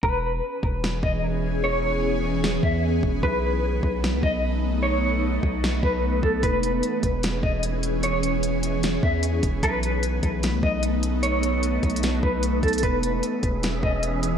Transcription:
<<
  \new Staff \with { instrumentName = "Clean electric guitar" } { \time 4/4 \key e \major \tempo 4 = 150 b'2~ b'8 dis''8 r4 | cis''2~ cis''8 e''8 r4 | b'2~ b'8 dis''8 r4 | cis''2~ cis''8 b'4 a'8 |
b'2~ b'8 dis''8 r4 | cis''2~ cis''8 e''8 r4 | b'2~ b'8 dis''8 r4 | cis''2~ cis''8 b'4 a'8 |
b'2~ b'8 dis''8 r4 | }
  \new Staff \with { instrumentName = "Synth texture" } { \time 4/4 \key e \major r1 | r1 | r1 | r1 |
r1 | r1 | r1 | r1 |
<cis' gis' e''>1 | }
  \new Staff \with { instrumentName = "Ambient pad" } { \time 4/4 \key e \major <e b cis' gis'>1~ | <e b cis' gis'>1 | <a dis'>1~ | <a dis'>1 |
<e cis' gis'>1~ | <e cis' gis'>1 | <a b dis'>1~ | <a b dis'>1 |
<e b cis' gis'>1 | }
  \new Staff \with { instrumentName = "808-style bass" } { \clef bass \time 4/4 \key e \major e,,4 r8 e,,4 e,,4.~ | e,,2~ e,,8 e,4 e,,8 | b,,4. b,,8. cis,16 b,,4.~ | b,,4. b,,4 b,,4 b,,8 |
e,,4 r8 e,,4 e,,4.~ | e,,2~ e,,8 e,4 e,,8 | b,,4. b,,8. cis,16 b,,4.~ | b,,4. b,,4 b,,4 b,,8 |
e,,4 r8 e,,4 e,,4. | }
  \new DrumStaff \with { instrumentName = "Drums" } \drummode { \time 4/4 bd4 r8 bd8 sn8 bd8 r4 | r4 r4 sn8 bd8 r8 bd8 | bd4 r8 bd8 sn8 bd8 r4 | r4 r8 bd8 sn8 bd8 r8 bd8 |
<hh bd>8 hh8 hh8 <hh bd>8 <hh sn>8 bd8 hh8 hh8 | hh8 hh8 hh8 hh8 <hh sn>8 bd8 hh8 <hh bd>8 | <hh bd>8 hh8 hh8 <hh bd>8 <hh sn>8 bd8 hh8 hh8 | hh8 hh8 \tuplet 3/2 { hh16 r16 r16 <hh bd>16 hh16 hh16 } <hh sn>8 bd8 hh8 <hh bd>32 hh32 hh32 hh32 |
<hh bd>8 hh8 hh8 <hh bd>8 <hh sn>8 bd8 hh8 hh8 | }
>>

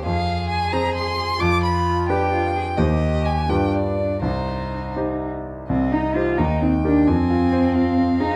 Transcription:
<<
  \new Staff \with { instrumentName = "Violin" } { \time 6/8 \key c \minor \tempo 4. = 87 f''4 aes''8 bes''8 c'''4 | d'''8 b''4 g''4. | ees''4 aes''8 g''8 d''4 | c''4. r4. |
ees''4. g''4. | aes''4. f''4. | }
  \new Staff \with { instrumentName = "Grand piano" } { \time 6/8 \key c \minor f,4. <c' aes' c''>4. | f,4. <d' g' b'>4. | <ees, ees' g' c''>4. <g, f' g' b'>4. | c,4. <ees' g' c''>4. |
c,8 ees'8 <g' c''>8 ees,8 ees'8 <g' bes'>8 | f,8 f'8 c''8 f'8 c'8 aes'8 | }
  \new Staff \with { instrumentName = "Cello" } { \time 6/8 \key c \minor aes'2. | f'4. g'8 f'8 aes'8 | g'4. d'4. | ees'2~ ees'16 r8. |
c'8 ees'8 f'8 ees'8 c'8 d'8 | c'2~ c'8 ees'8 | }
>>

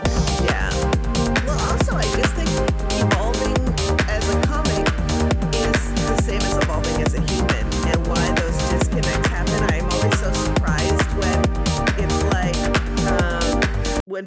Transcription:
<<
  \new Staff \with { instrumentName = "Analog synth bass" } { \clef bass \time 4/4 \key c \minor \tempo 4 = 137 r16 c,16 c,16 c,16 r16 c,16 c,16 c,16 r16 bes,,16 c,16 g,,16 r16 c,16 c,16 c,16 | r16 aes,,16 aes,,16 aes,,16 r16 aes,,16 aes,,16 aes,,16 r16 ees,,16 aes,,16 aes,16 r16 aes,,16 aes,,16 aes,,16 | r16 ees,16 ees,16 ees,16 r16 ees,16 ees,16 ees,16 r16 bes,,16 ees,16 ees,,16 r16 ees,16 ees,16 ees,16 | r16 g,,16 g,,16 g,,16 r16 g,,16 g,,16 g,,16 r16 f,,16 g,,16 g,,16 r16 g,16 g,,16 g,,16 |
r16 c,16 c,16 c,16 r16 c,16 c,16 c,16 r16 bes,,16 c,16 g,,16 r16 c,16 c,16 c,16 | r16 aes,,16 aes,,16 aes,,16 r16 aes,,16 aes,,16 aes,,16 r16 ees,,16 aes,,16 aes,16 r16 aes,,16 aes,,16 aes,,16 | r16 ees,16 ees,16 ees,16 r16 ees,16 ees,16 ees,16 r16 bes,,16 ees,16 ees,,16 r16 ees,16 ees,16 ees,16 | r16 g,,16 g,,16 g,,16 r16 g,,16 g,,16 g,,16 r16 g,,16 g,,16 aes,,16 r16 g,16 f,,16 g,,16 | }
  \new DrumStaff \with { instrumentName = "Drums" } \drummode { \time 4/4 <cymc hh bd>16 <hh toml>16 hho16 hh16 <hc hh bd>16 hh16 hho16 hh16 <hh bd>16 hh16 <hho toml>16 hh16 <hc hh bd>16 <hh toml>16 hho16 hh16 | <hh bd>16 <hh toml>16 hho16 <hc hh>16 <hc hh bd>16 hh16 <hho toml>16 hh16 <hh bd>16 hh16 hho16 hh16 <hc hh bd>16 hh16 hho16 hh16 | <hh bd>16 <hh toml>16 hho16 hh16 <hc hh bd>16 hh16 hho16 hh16 <hh bd>16 hh16 <hho toml>16 hh16 <hc hh bd>16 <hh toml>16 hho16 hh16 | <hh bd>16 <hh toml>16 hho16 <hc hh>16 <hc hh bd>16 hh16 <hho toml>16 hh16 <hh bd>16 hh16 hho16 hh16 <hc hh bd>16 hh16 hho16 hh16 |
<hh bd>16 <hh toml>16 hho16 hh16 <hc hh bd>16 hh16 hho16 hh16 <hh bd>16 hh16 <hho toml>16 hh16 <hc hh bd>16 <hh toml>16 hho16 hh16 | <hh bd>16 <hh toml>16 hho16 <hc hh>16 <hc hh bd>16 hh16 <hho toml>16 hh16 <hh bd>16 hh16 hho16 hh16 <hc hh bd>16 hh16 hho16 hh16 | <hh bd>16 <hh toml>16 hho16 hh16 <hc hh bd>16 hh16 hho16 hh16 <hh bd>16 hh16 <hho toml>16 hh16 <hc hh bd>16 <hh toml>16 hho16 hh16 | <hh bd>16 <hh toml>16 hho16 <hc hh>16 <hc hh bd>16 hh16 <hho toml>16 hh16 <hh bd>16 hh16 hho16 hh16 <hc hh bd>16 hh16 hho16 hh16 | }
>>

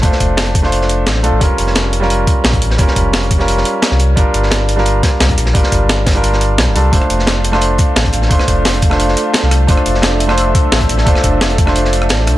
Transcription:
<<
  \new Staff \with { instrumentName = "Analog synth pad" } { \time 4/4 \key f \major \tempo 4 = 174 << { r1 | r1 | r1 | r1 |
r1 | f''1~ | f''1 | e''1~ |
e''1 | } \\ { r1 | r1 | r1 | r1 |
r1 | <d' a'>1~ | <d' a'>1~ | <d' a'>1~ |
<d' a'>1 | } >> }
  \new Staff \with { instrumentName = "Grand piano" } { \time 4/4 \key f \major <a d' f' c''>4.~ <a d' f' c''>16 <a d' f' c''>4.~ <a d' f' c''>16 <a d' f' a'>8 | <g des' f' bes'>4.~ <g des' f' bes'>16 <g des' f' bes'>2~ <g des' f' bes'>16 | <g des' f' bes'>4.~ <g des' f' bes'>16 <g des' f' bes'>2~ <g des' f' bes'>16 | <g d' f' bes'>4.~ <g d' f' bes'>16 <g d' f' bes'>2~ <g d' f' bes'>16 |
<g d' f' bes'>4.~ <g d' f' bes'>16 <g d' f' bes'>4.~ <g d' f' bes'>16 <g d' f' a'>8 | <a d' f' c''>4.~ <a d' f' c''>16 <a d' f' c''>2~ <a d' f' c''>16 | <a d' f' c''>4.~ <a d' f' c''>16 <a d' f' c''>2~ <a d' f' c''>16 | <a d' f' c''>4.~ <a d' f' c''>16 <a d' f' c''>2~ <a d' f' c''>16 |
<a d' f' c''>4.~ <a d' f' c''>16 <a d' f' c''>2~ <a d' f' c''>16 | }
  \new Staff \with { instrumentName = "Sub bass" } { \clef bass \time 4/4 \key f \major f,,16 r16 f,,2~ f,,8 a,,8 c,16 a,,16 | f,,16 r16 f,,2 r8 bes,,8 a,,8 | f,,16 r16 f,,2 r8. c,8. | g,,16 r16 g,,2 r8 c,8 bes,,8 |
g,,16 r16 g,,2~ g,,8 c,16 f,,16 c,8 | f,,16 r16 f,,2 r8 a,,8 a,,8 | f,,16 r16 f,,2 r8. c,8. | f,,16 r16 f,,2 r8 a,,8 a,,8 |
f,,16 r16 f,,2~ f,,8 a,,8 c,16 r16 | }
  \new DrumStaff \with { instrumentName = "Drums" } \drummode { \time 4/4 <hh bd>16 sn16 <hh bd>8 <hh sn>16 hh16 <hh bd>16 sn16 hh16 sn16 hh8 <hh sn>16 sn16 hh8 | <hh bd>8 hh16 sn16 <hh sn>8 hh16 sn16 hh8 <hh bd>8 <hh hho sn>16 <hh bd>16 hh16 sn16 | <hh bd>16 sn16 <hh bd>8 <hh sn>16 hh16 <hh bd>16 sn16 hh16 sn16 hh8 <hh sn>16 sn16 hh8 | <hh bd>8 hh16 sn16 <hh sn>8 hh16 sn16 hh8 <hh bd sn>8 <hh sn>16 <hh bd>16 hh16 sn16 |
<hh bd>16 sn16 <hh bd>8 <hh sn>8 <hh hho bd sn>16 hh16 hh16 sn16 hh8 <hh sn>8 hh8 | <hh bd>16 ss16 hh16 sn16 <hh sn>8 hh16 <ss sn>16 hh8 <hh bd>8 <hh hho sn>16 <hh bd>16 hh16 sn16 | <hh bd>16 <ss sn>16 <hh bd>8 <hh sn>16 hh16 <hh bd>16 <ss sn>16 hh16 sn16 hh8 <hh sn>16 sn16 <hh ss>8 | <hh bd>16 ss16 hh16 sn16 <hh sn>8 hh16 <ss sn>16 hh8 <hh bd>8 <hh hho sn>16 <hh bd>16 hh16 sn16 |
<hh bd>16 <ss sn>16 <hh bd>8 <hh sn>16 hh16 <hh bd>16 <ss sn>16 hh16 sn16 hh16 ss16 <hh sn>16 sn16 <hh ss>8 | }
>>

